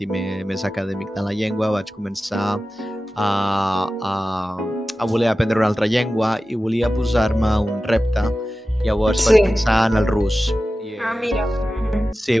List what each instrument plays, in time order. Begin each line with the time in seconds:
0.09 synth keys B3 E4 A4 B4
0.54 synth keys B3 E4 A4 B4
0.94 synth keys B3 E4 A4 B4
1.50 synth keys B3 E4 A4 B4
2.34 synth keys A#3 C#4 F#4 A#4
2.78 synth keys A#3 C#4 F#4 A#4
3.18 synth keys A#3 C#4 F#4 A#4
3.74 synth keys A#3 C#4 F#4 A#4
4.58 synth keys B3 C#4 E4 G#4
5.03 synth keys B3 C#4 E4 G#4
5.42 synth keys B3 C#4 E4 G#4
5.98 synth keys B3 C#4 E4 G#4
6.82 sub bass B1, synth keys B3 D#4 F#4 B4, marimba B4
7.27 sub bass C#2, marimba C#5
7.67 synth keys B3 D#4 F#4 B4, marimba D#5
7.95 sub bass B1, marimba B4
8.23 synth keys B3 D#4 F#4 B4, marimba B4
8.67 sub bass B1
8.80 marimba B4
8.96 sub bass F#1
9.07 sub bass A1, synth keys B3 E4 A4 B4, marimba A4
9.53 marimba B4
9.91 sub bass G#1, synth keys B3 E4 A4 B4, marimba C#5
10.20 sub bass A1, marimba B4
10.47 synth keys B3 E4 A4 B4, marimba A4
11.31 sub bass F#1, synth keys C#4 F#4 A#4 C#5
11.76 sub bass G#1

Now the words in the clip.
i més, més acadèmic de la llengua, vaig començar a, a, a voler aprendre una altra llengua i volia posar-me un repte. Llavors sí. vaig pensar en el rus. I, ah, mira. Sí,